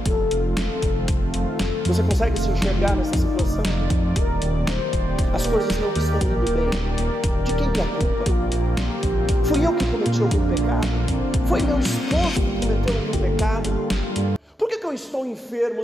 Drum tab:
HH |x-x-x-x-x-x-x-x-|x-x-x-x-x-x-x-x-|x-x-x-x-x-x-x-x-|x-x-x-x-x-x-x-x-|
SD |----o-------o---|----o-------o---|----o-------o---|----o-------o---|
BD |o-----o-o-------|o-----o-o-o---o-|o-----o-o-------|o-------o-----o-|

HH |x-x-x-x-x-x-x-x-|x-x-x-x-x-x-x-x-|x-x-x-x-x-x-x-x-|
SD |----o-------o---|----o-------o-oo|----o-------o---|
BD |o-----o-o-------|o-----o-o-o---o-|o-----o-o-------|